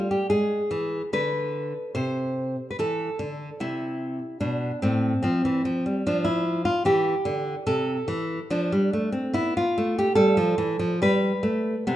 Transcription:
nylon-string guitar
Already playing: G3
0.11 G4
0.30 G#3 G#4
0.71 E3
1.13 D3 B4
1.95 C3 C5
2.71 B4
2.79 E3 A4
3.19 D3
3.60 C3 E4
4.41 B2 D4
4.82 A2 C4
5.23 F3 C4
5.45 E3
5.65 F3
5.86 G3
6.07 F3 D4
6.25 E4
6.65 F4
6.85 E3 G4
7.25 D3
7.67 C3 A4
8.08 E3
8.50 F3 D4
8.72 G3
8.93 A3
9.12 C4
9.33 B3 E4
9.57 F4
9.78 A3
9.99 G4
10.15 G3 A4
10.37 F3
10.58 E3
10.79 F3
11.02 G3 B4
11.43 A3
11.87 C3 B3

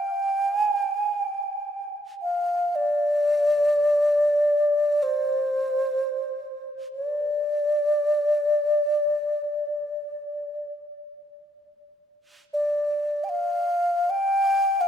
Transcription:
xiao
Already playing: G5
0.54 G#5
0.75 G5
0.98 G#5
1.19 G5
2.22 F5
2.75 D5
5.03 C5
6.95 D5
12.53 D5
13.24 G5
13.29 F5
14.10 G5
14.81 F5

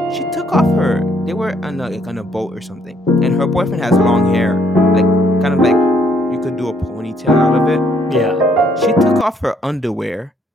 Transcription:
upright piano
Already playing: C#3 F3 A#3 C#4 D#4 F4 C#5 D#5 F5
0.53 F#2 D#3 A#3
3.07 C#3 F3 A#3
3.91 F#2 A#3 C#4 D#4 G4
4.00 G#4
4.75 F#2 A3 C#4 E4 G#4
5.59 C4 D#4 F4
5.63 G4
5.70 G#4
7.27 D#3 A#3 C4 C#4 F4
7.32 G4
8.14 A#4 C#5
8.40 C5 D#5
8.56 C#5 F5
8.82 A#4 C#5
8.96 G#2 A#3 C4 D#4 F4
9.01 F#4

